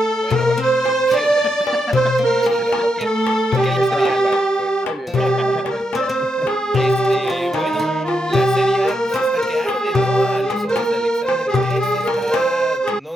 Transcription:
Already playing: A3 A4
0.30 A#3 A#4, darbuka dum
0.57 C4 C5, darbuka ka
0.62 C5
0.85 darbuka tek
0.99 darbuka ka
1.11 D4 D5, darbuka tek
1.15 D5
1.41 darbuka ka
1.67 D5, darbuka tek
1.93 C4 C5, darbuka dum
2.19 A#3, darbuka ka
2.24 A#4
2.46 A#3 A#4, darbuka tek
2.59 darbuka ka
2.72 darbuka tek
2.93 A#4
2.99 A3 A4, darbuka ka
3.04 A4
3.27 darbuka tek
3.52 G3 G4, darbuka dum
3.80 darbuka ka
4.05 darbuka tek
4.19 darbuka ka
4.33 darbuka tek
4.59 darbuka ka
4.86 darbuka tek
5.07 F3
5.14 G3 G4, darbuka dum
5.40 darbuka ka
5.66 A#4, darbuka tek
5.80 darbuka ka
5.93 C4 C5, darbuka tek
6.00 D5
6.05 C5
6.09 C4
6.20 darbuka ka
6.46 G#4, darbuka tek
6.74 G3 G4, darbuka dum
6.83 G3
6.90 G3
6.98 G3, darbuka ka
7.05 G3
7.13 G3
7.25 F4, darbuka tek
7.30 F3
7.41 darbuka ka
7.52 D#3 D#4, darbuka tek
7.73 D3
7.79 D#3, darbuka ka
8.04 F4
8.08 darbuka tek
8.31 G3 G4, darbuka dum
8.61 darbuka ka
8.85 A#3 A#4, darbuka tek
9.02 darbuka ka
9.11 C4 C5
9.16 darbuka tek
9.37 A#4
9.42 A#3, darbuka ka
9.65 G#4, darbuka tek
9.93 G3 G4, darbuka dum
10.23 darbuka ka
10.44 G#4
10.50 G#3, darbuka tek
10.68 G#3 A#4 C5
10.76 A#3, darbuka tek
11.03 darbuka ka
11.24 C5
11.29 darbuka tek
11.47 G4 G#4
11.54 G3, darbuka dum
11.63 G3
11.70 G3
11.77 G3 G#4
11.82 G3, darbuka ka
11.92 G3
12.01 G3 A#4
12.07 G3, darbuka tek
12.14 G3
12.21 G3, darbuka ka
12.28 A#3 C5
12.34 C4, darbuka tek
12.61 darbuka ka
12.84 G#4
12.88 G#3, darbuka tek

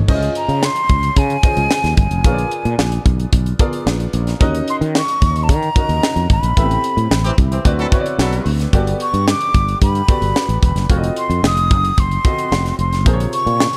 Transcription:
Already playing: B3 D#4 A4 C#5
0.08 C#2 C#4 E4 G#4 C5 D#5, kick, crash
0.15 F4
0.23 closed hi-hat
0.35 A#5, closed hi-hat
0.48 C#3, closed hi-hat
0.63 C6, snare
0.76 closed hi-hat
0.89 C#2, kick, closed hi-hat
1.03 closed hi-hat
1.16 C#3 G#5, kick, closed hi-hat
1.30 closed hi-hat
1.43 C#4 F4 G#4 C5 D#5, kick, closed hi-hat
1.57 C#2, closed hi-hat
1.71 snare
1.84 D#2, snare, closed hi-hat
1.97 G1 G#5, kick, closed hi-hat
2.11 F1, closed hi-hat
2.24 A#1 B3 F4 G#4 A#4 C#5, kick, closed hi-hat
2.32 D5
2.38 closed hi-hat
2.51 closed hi-hat
2.65 A#2, closed hi-hat
2.78 A#1, snare
2.92 closed hi-hat
3.05 B1, kick, closed hi-hat
3.20 closed hi-hat
3.33 B1, kick, closed hi-hat
3.46 closed hi-hat
3.59 B3 F4 G#4 A#4 D5, kick, closed hi-hat
3.73 closed hi-hat
3.86 A#1, snare
4.00 closed hi-hat
4.13 A#1, closed hi-hat
4.27 snare, closed hi-hat
4.40 D#2 C#4 D#4 F#4 A#4 D#5, kick, closed hi-hat
4.55 closed hi-hat
4.68 C6, closed hi-hat
4.81 D#3, closed hi-hat
4.95 C#6, snare
5.08 closed hi-hat
5.22 D#2, kick, closed hi-hat
5.36 closed hi-hat
5.43 A5
5.49 D#3 A#5, kick, closed hi-hat
5.63 closed hi-hat
5.75 C#4 D#4 F#4 A#4 D#5, kick, closed hi-hat
5.89 D#2, closed hi-hat
6.03 snare
6.16 F2, closed hi-hat
6.30 G#1 B5, kick, closed hi-hat
6.43 A#1, closed hi-hat
6.56 A1 B3 E4 G4 A4 E5, kick, closed hi-hat
6.63 C4
6.71 closed hi-hat
6.84 closed hi-hat
6.97 A2, closed hi-hat
7.11 A1, snare
7.24 E3 C4 G4, closed hi-hat
7.38 C2, kick, closed hi-hat
7.52 E3 C4 G4, closed hi-hat
7.65 D2 C4 E4 F#4 B4 D5, kick, closed hi-hat
7.79 F#3 E4 A4, closed hi-hat
7.91 C4 E4 F#4 B4 C#5, kick, closed hi-hat
7.99 D5
8.06 closed hi-hat
8.18 B1 F#3 E4 A4, snare
8.32 closed hi-hat
8.46 D2, open hi-hat
8.60 snare, closed hi-hat
8.73 G1 B3 F#4 G4 A4 D5, kick, closed hi-hat
8.87 closed hi-hat
9.00 C#6, closed hi-hat
9.14 G2, closed hi-hat
9.28 D6, snare
9.41 closed hi-hat
9.54 G1, kick, closed hi-hat
9.68 closed hi-hat
9.82 G2 B5, kick, closed hi-hat
9.95 closed hi-hat
10.08 B3 F#4 G4 A4 D5, kick, closed hi-hat
10.22 G1, closed hi-hat
10.36 snare
10.49 A1, closed hi-hat
10.62 E1 B5, kick, closed hi-hat
10.76 F#1, snare, closed hi-hat
10.89 F1 C4 F4 F#4 A4 C#5, kick, closed hi-hat
10.97 D#5
11.04 closed hi-hat
11.16 C6, closed hi-hat
11.30 F2, closed hi-hat
11.43 F1 D#6, snare
11.57 closed hi-hat
11.71 F#1, kick, closed hi-hat
11.85 closed hi-hat
11.98 F#1 C6, kick, closed hi-hat
12.11 closed hi-hat
12.24 C4 F4 F#4 A4 D#5, kick, closed hi-hat
12.38 closed hi-hat
12.52 F1, snare
12.66 snare, closed hi-hat
12.79 F1 C6, closed hi-hat
12.93 snare, closed hi-hat
13.06 A#1 C3 F4 G#4 A#4 C5, kick, closed hi-hat
13.13 C#5
13.20 closed hi-hat
13.33 C#6, closed hi-hat
13.46 A#2, closed hi-hat
13.60 snare
13.73 closed hi-hat

